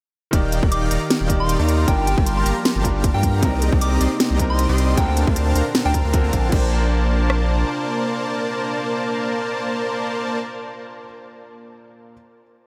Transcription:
0.31 D#1 D#3 D#4 G4 D5 F5 G5, kick, closed hi-hat
0.35 D5
0.52 closed hi-hat
0.63 D#1 D#3 D#4 D5 F5 G5, kick
0.72 D6, closed hi-hat
0.91 D#1 D#3 D#4 D5 F5 A#5, closed hi-hat
1.10 snare, closed hi-hat
1.21 D#1 D#3 D#4 D5 F5 G5
1.28 D#3 D#4 G4 D5, kick, closed hi-hat
1.40 C6
1.49 closed hi-hat
1.59 D#2 D#3 D#4 D5 F5 A#5
1.69 closed hi-hat
1.86 G1 F3 G3 A#3 D4 F4 G4 A#4 F5 G5 A5, kick, closed hi-hat
1.90 A#4
1.98 G5
2.07 G5, closed hi-hat
2.18 G1 G3 G4 A#4 F5 A5, kick
2.26 C6, closed hi-hat
2.37 C6
2.46 G1 G3 G4 A#4 F5 A#5, closed hi-hat
2.65 snare, closed hi-hat
2.76 G1 G3 G4 A#4 F5 A5
2.82 G3 D4 F4, kick, closed hi-hat
2.86 A#4
3.04 kick, closed hi-hat
3.14 G2 G3 G4 A#4 F5 G5 A#5
3.23 kick, closed hi-hat
3.41 C2 C3 C4 D#4 G4 A#4 D5 D#5 A#5, kick, closed hi-hat
3.62 closed hi-hat
3.72 C2 C4 G4 D5 D#5 A#5, kick
3.81 D6, closed hi-hat
4.01 C2 C4 G4 D5 D#5 C6, closed hi-hat
4.20 snare, closed hi-hat
4.30 C2 C4 G4 D5 D#5 A#5
4.37 C3 C4 D#4, kick, closed hi-hat
4.41 A#4
4.50 C6
4.59 closed hi-hat
4.69 C2 C4 G4 D5 D#5 C6
4.78 closed hi-hat
4.95 D2 A#2 D3 C4 D4 A4 A#4 C5 F5 G5 A5, kick, closed hi-hat
4.99 A#4
5.08 G5
5.17 closed hi-hat
5.27 D2 D4 A#4 C5 F5 A5, kick
5.36 closed hi-hat
5.55 D2 D4 A#4 C5 F5 A#5, closed hi-hat
5.75 snare, closed hi-hat
5.85 D2 D4 A#4 C5 F5 G5 A5
5.94 A#5, kick, closed hi-hat
6.05 D2 D4 A#4 C5 F5 C6
6.13 D3 A#3 C4 A#4, kick, closed hi-hat
6.24 D2 D4 A#4 C5 F5 A#5
6.33 A#1 D4 A#4 C5 F5 A5, kick, closed hi-hat
6.49 A#1 A#2 C3 A#3 D4 A#4 C5 D5 A5, kick, crash
6.53 D4 C5
7.30 cross-stick

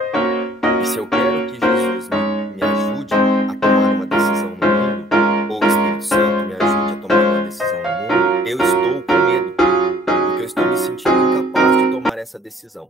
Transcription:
Already playing: C5 D#5
0.13 A#3 C#4 F#4 C#5
0.63 A#3 C#4 F#4 D#5
1.12 A#3 C#4 F#4 C#5
1.62 A#3 C#4 F#4 C5
2.12 G#3 C#4 D#4 C#5
2.62 G#3 C#4 D#4 C#5
3.11 G#3 C4 D#4 C5
3.62 G#3 C4 D#4 C5
4.11 G#3 C#4 F4 A#4
4.62 G#3 C#4 F4 C5
5.11 G#3 C#4 F4 A#4
5.61 G#3 C#4 F4 A#4
6.11 G#3 C#4 F4 C5
6.60 G#3 C#4 F4 G#4
7.10 G#3 C#4 F4 C5
7.60 C5 D#5
7.84 C#5 F5
8.09 F#3 C#4 F4 A#4
8.59 F#3 C#4 F4 A#4
9.08 F#3 C#4 F4 A#4
9.58 F#3 C#4 F4 G#4
10.07 F#3 C#4 D#4 G#4
10.57 F#3 C#4 D#4 F4
11.05 F#3 C4 D#4 G#4
11.55 F#3 C4 D#4 A#4
12.05 F#3 A#3 C#4 F4 A#4

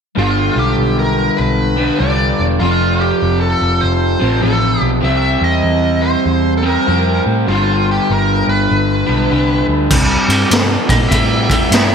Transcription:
0.15 G1 G2 D3 G3 F4
0.56 B1 G4
0.78 B1
0.99 A#4
1.37 B1 B4
1.77 G2 D3 G3
1.99 C2 G2 D3 G3 D5
2.39 E1
2.59 F1 F2 C3 F3 F4
3.00 G4
3.22 F1
3.41 A4
3.61 F1
3.81 F1 C5
4.20 A1 F2 C3 F3
4.41 A1 F2 C3 F3 A4
4.82 B1
5.01 C2 C3 G3 C4 E5
5.41 E2 D#5
5.64 E2
6.02 C5
6.26 E2
6.57 A4
6.62 C3 G3 C4 A#4
6.87 F2 C3 G3 C4
7.26 A2
7.47 G1 G2 D3 G3 F4
7.91 G4
8.10 G1 A#4
8.47 G1 B4
8.71 G1
9.06 B1 G2 D3 G3
9.30 C2 G2 D3 G3
9.68 D2
9.91 C2 C3 G3, kick, crash
10.28 G2 C3 G3, ride
10.51 G2 C3 A3, snare, ride
10.88 A#2 C3 G3 D#4 D#5, kick, ride
11.08 A2 C3 G3 E4 E5, kick, ride
11.50 C3 G3, kick, ride
11.71 G2 C3 A3, snare, ride

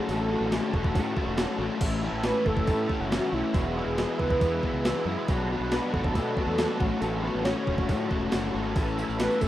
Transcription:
0.09 A1 A2 F#3 A3 C#4 F#4 A4, open hi-hat
0.29 A2 F#3 A3 C#4 F#4 A4
0.41 A1
0.51 A2 F#3 A3 C#4 F#4 G#4 A4, snare, open hi-hat
0.72 E1 A2 F#3 A3 C#4 F#4 A4, kick
0.84 kick
0.95 A2 F#3 A3 C#4 F#4 A4, kick, open hi-hat
1.17 A2 F#3 A3 C#4 F#4 A4, kick
1.27 E1
1.38 A2 F#3 A3 C#4 F#4 A4, snare, open hi-hat
1.59 A1 A2 F#3 A3 C#4 F#4 A4
1.81 A1 A2 E3 A3 C#4 E4, kick, open hi-hat, crash
2.02 A2 E3 A3 C#4 E4
2.12 A1
2.23 A2 E3 A3 C#4 E4 B4, snare, open hi-hat
2.44 F#1 A2 E3 A3 C#4 E4 A4, kick
2.57 kick
2.66 A2 E3 A3 C#4 E4 A4, kick, open hi-hat
2.88 A2 E3 A3 C#4 E4, kick
3.00 F#1 F#4
3.11 A2 E3 A3 C#4 E4, snare, open hi-hat
3.32 B1 A2 E3 A3 C#4 E4
3.54 E1 E2 B2 E3 G#3 B3 E4 F#4, kick, open hi-hat
3.75 E2 B2 E3 G#3 B3 E4
3.85 E1 G#4
3.95 E2 B2 E3 G#3 B3 E4, snare, open hi-hat
4.18 C#2 E2 B2 E3 G#3 B3 E4 B4, kick
4.30 kick
4.40 E2 B2 E3 G#3 B3 E4, kick, open hi-hat
4.62 E2 B2 E3 G#3 B3 E4, kick
4.73 C#2
4.84 E2 B2 E3 G#3 B3 E4, snare, open hi-hat
5.05 E2 F#2 B2 E3 G#3 B3 E4
5.28 B1 B2 F#3 B3 D4 F#4, kick, open hi-hat
5.51 B2 F#3 B3 D4 F#4
5.60 B1
5.72 B2 F#3 B3 D4 F#4 B4, snare, open hi-hat
5.93 G#1 B2 F#3 B3 D4 F#4 A4, kick
6.04 kick
6.15 B2 F#3 B3 D4 F#4, kick, open hi-hat
6.35 B2 F#3 B3 D4 F#4, kick
6.47 E2 A4
6.56 B2 F#3 B3 D4 F#4, snare, open hi-hat
6.62 D4
6.77 A1 A2 F#3 A3 C#4 F#4, kick
6.83 A4
7.00 A1 A2 F#3 A3 C#4 F#4 A4, open hi-hat
7.21 A2 F#3 A3 C#4 F#4 A4 B4
7.35 A1
7.44 A2 F#3 A3 C#4 F#4 C#5, snare, open hi-hat
7.48 A4
7.64 E1 A2 F#3 A3 C#4 F#4, kick
7.69 A4
7.78 kick
7.87 A2 F#3 A3 C#4 F#4, kick, open hi-hat
7.91 A4
8.09 E1 A2 F#3 A3 C#4 F#4 A4, kick
8.31 F#1 A2 F#3 A3 C#4 F#4 A4, snare, open hi-hat
8.54 G#1 A2 F#3 A3 C#4 F#4 A4
8.74 A1 A2 E3 A3 C#4 E4 A4, kick, open hi-hat, tambourine
8.88 tambourine
8.97 A2 E3 A3 C#4 E4 A4, tambourine
9.09 A1, tambourine
9.19 A2 E3 A3 C#4 E4 A4 B4, snare, open hi-hat, tambourine
9.31 tambourine
9.40 F#1 A2 E3 A3 C#4 E4 A4, kick, tambourine

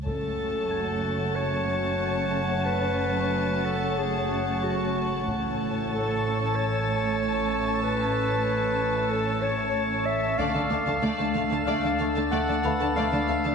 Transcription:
0.04 F#1 F#2 A3 C#4 F#4 A4 C#5 F#5 A5, taiko
0.70 A4 G#6
1.35 C#5
2.66 B4
3.65 A4
3.98 G#4
4.62 F#4 C#6
5.25 A1 A2 A3 C#4 A4 C#5 A5, taiko
5.92 A4
6.55 C#5
7.83 B4
9.10 A4
9.41 C#5
10.06 E5
10.37 D2 D3 A3 D4 A4 D5 F5 A5, taiko
10.54 D3 A3 D4 A5
10.69 D2 D3 A3 D5 F5 D6
10.87 D3 A3 D4 A5
11.02 D2 D3 A3 D5
11.19 D3 A3 D4 A5
11.34 D2 D3 A3 F5, taiko
11.50 D3 A3 D4 A5
11.65 D2 D3 A3 D5 F5
11.83 D3 A3 D4 A5
11.99 D2 D3 A3 F5
12.16 D3 A3 D4 A5
12.31 D2 D3 A3 D5 F#5
12.48 D3 A3 D4 A5
12.64 D2 D3 A3 B4 F5 B5
12.80 D3 A3 D4 A5
12.96 D2 D3 A3 D5 F5
13.12 D3 A3 D4 A5
13.28 D2 D3 A3 F5
13.44 D3 A3 D4 A5

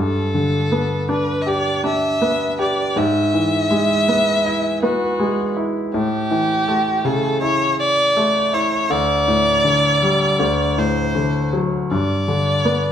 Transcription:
Already playing: G2 A4
0.34 D3
0.72 B3
1.09 D4 B4
1.42 E5
1.47 G4 D5
1.84 D4 E5
2.22 B3
2.59 G4 D5
2.96 G#2 E5
3.34 E3
3.71 G#3
4.08 B3
4.46 E4
4.83 B3 F#4
5.20 G#3
5.57 E4
5.94 A2 G4
6.31 E3
6.68 A3
7.05 C#3 A4
7.42 E4 C#5
7.80 D5
8.16 A3
8.53 E4 C#5
8.90 D2 D5
9.28 A2
9.64 D3
10.02 G3
10.39 D2
10.77 A2 C5
11.15 D3
11.53 F#3
11.91 G2 D5
12.28 D3
12.65 B3

